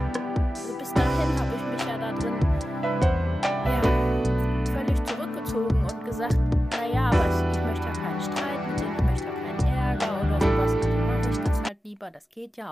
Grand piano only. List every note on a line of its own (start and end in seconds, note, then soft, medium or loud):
0.00 0.96 G3 medium
0.00 0.98 B3 medium
0.00 0.97 D4 medium
0.00 0.97 E4 medium
0.00 0.43 G4 medium
0.00 0.98 B4 loud
0.96 2.26 G3 medium
0.96 2.26 C4 medium
0.96 2.27 D4 medium
0.96 2.27 E4 medium
0.96 2.27 B4 medium
2.83 3.01 B4 medium
2.83 3.01 E5 medium
3.02 3.41 C5 medium
3.02 3.41 F#5 medium
3.43 3.64 D5 medium
3.43 3.64 G5 medium
3.66 3.83 B4 medium
3.66 4.04 E5 medium
3.83 5.15 A3 medium
3.83 5.16 B3 medium
3.83 5.16 D4 medium
3.83 5.16 F#4 medium
3.83 5.17 B4 loud
7.12 8.44 G3 medium
7.12 8.45 D4 medium
7.12 8.45 E4 medium
7.12 8.45 F#4 medium
7.12 8.45 B4 loud
10.41 11.69 G3 medium
10.41 11.69 A3 medium
10.41 11.69 D4 medium
10.41 11.69 E4 medium
10.41 11.69 A4 medium